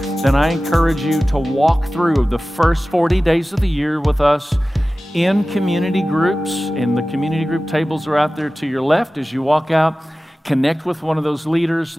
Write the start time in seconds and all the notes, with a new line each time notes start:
Already playing: G3 D4 A#4 G5, downlifter
0.03 open hi-hat
0.17 shaker
0.27 kick, shaker
0.42 shaker
0.50 open hi-hat
0.65 shaker
0.74 kick, shaker
0.89 shaker
0.98 open hi-hat
1.12 shaker
1.21 kick
1.45 open hi-hat
1.68 kick
1.92 open hi-hat
2.16 kick
2.39 open hi-hat
2.63 kick
2.87 open hi-hat
3.10 kick
3.34 open hi-hat
3.57 kick
3.81 open hi-hat
4.05 kick
4.28 open hi-hat
4.52 kick
4.75 G3 D4 A#4 G5, kick, crash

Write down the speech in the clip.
then I encourage you to walk through the first 40 days of the year with us in community groups. And the community group tables are out there to your left as you walk out connect with one of those leaders.